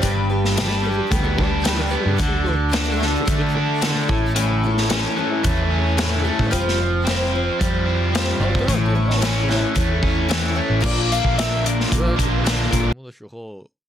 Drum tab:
CC |----------------|----------------|----------------|----------------|
HH |x---x---x---x---|x---x---x---x---|x---x---x---x---|x---x---x---x---|
SD |---oo-------o---|----o-o-----o---|---oo-------o---|-o--o-------o---|
BD |o-------o-o-----|o-------o-----o-|--------o------o|o-------o------o|

CC |----------------|x---------------|
HH |x---x---x---x---|--x-x-x-x-x-x-x-|
SD |---oo-o-----o---|----o--o----o---|
BD |o-------o-o-----|o--o----o-o---o-|